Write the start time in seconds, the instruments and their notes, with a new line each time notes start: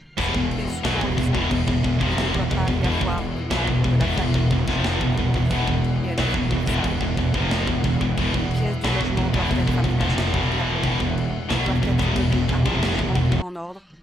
0.18 picked electric bass E1, distorted electric guitar E2 B2, string section B3 E4 F#5, kick, crash
0.35 picked electric bass E1, distorted electric guitar E2 B2, kick
0.51 crash
0.84 picked electric bass B1, distorted electric guitar B2 F#3, snare, crash
1.00 picked electric bass E1, distorted electric guitar E2 B2, kick
1.17 picked electric bass E1, distorted electric guitar E2 B2, kick, crash
1.33 picked electric bass E1, distorted electric guitar E2 B2, kick
1.50 picked electric bass E1, distorted electric guitar E2 B2, kick, crash
1.67 picked electric bass E1, distorted electric guitar E2 B2, kick
1.84 picked electric bass E1, distorted electric guitar E2 B2, kick, crash
2.00 picked electric bass F1, distorted electric guitar F2 C3 F3, kick
2.18 snare, crash
2.34 picked electric bass E1, distorted electric guitar E2 B2, kick
2.51 picked electric bass E1, distorted electric guitar E2 B2, kick, crash
2.68 picked electric bass E1, distorted electric guitar E2 B2, kick
2.84 picked electric bass E1, distorted electric guitar E2 B2, kick, crash
3.01 picked electric bass E1, distorted electric guitar E2 B2, kick
3.18 crash
3.51 picked electric bass B1, distorted electric guitar B2 F#3, snare, crash
3.67 picked electric bass E1, distorted electric guitar E2 B2, kick
3.84 picked electric bass E1, distorted electric guitar E2 B2, kick, crash
4.01 picked electric bass E1, distorted electric guitar E2 B2, kick
4.18 picked electric bass E1, distorted electric guitar E2 B2, kick, crash
4.34 picked electric bass E1, distorted electric guitar E2 B2, kick
4.51 picked electric bass E1, distorted electric guitar E2 B2, kick, crash
4.68 picked electric bass F1, distorted electric guitar F2 C3 F3, kick
4.84 snare, crash
5.01 picked electric bass E1, distorted electric guitar E2 B2, kick
5.17 picked electric bass E1, distorted electric guitar E2 B2, kick, crash
5.34 picked electric bass E1, distorted electric guitar E2 B2, kick
5.51 picked electric bass E1, distorted electric guitar E2 B2, kick, crash
5.68 picked electric bass E1, distorted electric guitar E2 B2, kick
5.84 crash
6.17 picked electric bass B1, distorted electric guitar B2 F#3, snare, crash
6.34 picked electric bass E1, distorted electric guitar E2 B2, kick
6.51 picked electric bass E1, distorted electric guitar E2 B2, kick, crash
6.67 picked electric bass E1, distorted electric guitar E2 B2, kick
6.84 picked electric bass E1, distorted electric guitar E2 B2, kick, crash
7.01 picked electric bass E1, distorted electric guitar E2 B2, kick
7.17 picked electric bass E1, distorted electric guitar E2 B2, kick, crash
7.34 picked electric bass F1, distorted electric guitar F2 C3 F3, kick
7.51 snare, crash
7.67 picked electric bass E1, distorted electric guitar E2 B2, kick
7.84 picked electric bass E1, distorted electric guitar E2 B2, kick, crash
8.01 picked electric bass E1, distorted electric guitar E2 B2, kick
8.18 picked electric bass E1, distorted electric guitar E2 B2, kick, crash
8.33 picked electric bass E1, distorted electric guitar E2 B2, kick
8.51 crash
8.84 picked electric bass B1, distorted electric guitar B2 F#3, snare, crash
9.00 picked electric bass E1, distorted electric guitar E2 B2, kick
9.17 picked electric bass E1, distorted electric guitar E2 B2, kick, crash
9.33 picked electric bass E1, distorted electric guitar E2 B2, kick
9.51 picked electric bass E1, distorted electric guitar E2 B2, kick, crash
9.67 picked electric bass E1, distorted electric guitar E2 B2, kick
9.84 picked electric bass E1, distorted electric guitar E2 B2, kick, crash
10.00 picked electric bass F1, distorted electric guitar F2 C3 F3, kick
10.18 snare, crash
10.33 picked electric bass E1, distorted electric guitar E2 B2 E3, kick
10.52 crash
10.83 picked electric bass E1, distorted electric guitar E2 B2, string section A3, kick, crash
11.00 picked electric bass E1, distorted electric guitar E2 B2, kick
11.18 crash
11.49 picked electric bass B1, distorted electric guitar B2 F#3, snare, crash
11.66 picked electric bass E1, distorted electric guitar E2 B2, kick
11.82 picked electric bass E1, distorted electric guitar E2 B2, kick, crash
11.99 picked electric bass E1, distorted electric guitar E2 B2, kick
12.15 picked electric bass E1, distorted electric guitar E2 B2, kick, crash
12.32 picked electric bass E1, distorted electric guitar E2 B2, kick
12.48 picked electric bass E1, distorted electric guitar E2 B2, kick, crash
12.65 picked electric bass F1, distorted electric guitar F2 C3 F3, kick
12.83 snare, crash
12.99 picked electric bass E1, distorted electric guitar E2 B2, kick
13.15 picked electric bass E1, distorted electric guitar E2 B2, kick, crash
13.32 picked electric bass E1, distorted electric guitar E2 B2, kick